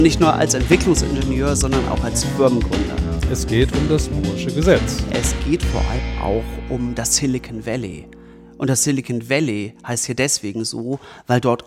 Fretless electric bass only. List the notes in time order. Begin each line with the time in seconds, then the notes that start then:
0.11 G#2
0.22 A#2
0.72 D#2
0.86 muted fretless electric bass stroke
0.97 C#2
1.22 C#2
1.48 F#2
1.72 C#2
2.12 A#2
2.22 C#3
2.73 F2
2.86 muted fretless electric bass stroke
2.98 E2
3.23 F2
3.48 A#2
3.73 F2
4.12 D3
4.23 F3
4.62 muted fretless electric bass stroke
4.73 A2
4.87 muted fretless electric bass stroke
4.99 C2
5.24 A#1
5.63 A#1